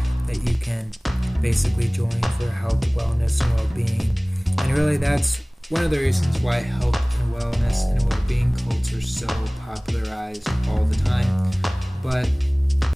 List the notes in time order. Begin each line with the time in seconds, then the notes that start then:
Already playing: B1
0.05 open hi-hat, shaker
0.34 F#1, shaker
0.47 kick, open hi-hat, shaker
0.64 open hi-hat, shaker
0.93 shaker
1.06 B1, kick, clap, open hi-hat, shaker
1.23 open hi-hat, shaker
1.35 D2
1.52 F#1, open hi-hat, shaker
1.64 F#2, kick, open hi-hat, shaker
1.82 open hi-hat, shaker
2.11 F#2, open hi-hat, shaker
2.23 kick, clap, open hi-hat, shaker
2.40 open hi-hat, shaker
2.69 C#2, shaker
2.82 C#2, kick, open hi-hat, shaker
2.99 open hi-hat, shaker
3.28 shaker
3.41 kick, clap, open hi-hat, shaker
3.58 open hi-hat, shaker
3.70 F#2
3.87 open hi-hat, shaker
4.00 kick, open hi-hat, shaker
4.17 open hi-hat, shaker
4.46 F#2, open hi-hat, shaker
4.59 kick, clap, open hi-hat, shaker
4.76 open hi-hat, shaker
5.05 C#2, open hi-hat, shaker
5.17 kick, open hi-hat, shaker
5.34 open hi-hat, shaker
5.64 open hi-hat, shaker
5.76 kick, clap, open hi-hat, shaker
5.94 open hi-hat, shaker
6.05 F#2
6.22 E2, open hi-hat, shaker
6.35 B1, kick, open hi-hat, shaker
6.52 open hi-hat, shaker
6.81 B1, open hi-hat, shaker
6.94 kick, clap, open hi-hat, shaker
7.11 open hi-hat, shaker
7.40 F#1, shaker
7.53 F#1, kick, open hi-hat, shaker
7.70 open hi-hat, shaker
7.99 shaker
8.12 kick, clap, open hi-hat, shaker
8.29 open hi-hat, shaker
8.41 B1
8.58 open hi-hat, shaker
8.71 kick, open hi-hat, shaker
8.88 open hi-hat, shaker
9.16 B1, open hi-hat, shaker
9.29 kick, clap, open hi-hat, shaker
9.46 open hi-hat, shaker
9.75 F#1, shaker
9.88 kick, open hi-hat, shaker
10.05 open hi-hat, shaker
10.34 shaker
10.47 B1, kick, clap, open hi-hat, shaker
10.64 open hi-hat, shaker
10.76 D2
10.93 F#1, open hi-hat, shaker
11.06 F#2, kick, open hi-hat, shaker
11.22 open hi-hat, shaker
11.52 F#2, open hi-hat, shaker
11.65 kick, clap, open hi-hat, shaker
11.81 open hi-hat, shaker
12.11 C#2, shaker
12.23 C#2, kick, open hi-hat, shaker
12.41 open hi-hat, shaker
12.70 shaker
12.82 kick, clap, open hi-hat, shaker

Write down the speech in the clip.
that you can basically join for health, wellness, and well-being. And really, that's one of the reasons why health and wellness and well-being cults are so popularized all the time. But